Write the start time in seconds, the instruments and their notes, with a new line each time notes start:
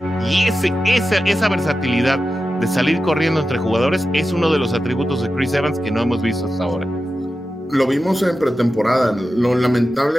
Already playing: synth drone F#2 F#3, ambient pad C#4 F#4 A4, synth texture F#5
7.00 synth drone F#2 F#3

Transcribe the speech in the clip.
Y ese, esa, esa versatilidad de salir corriendo entre jugadores es uno de los atributos de Chris Evans que no hemos visto hasta ahora. Lo vimos en pretemporada. Lo lamentable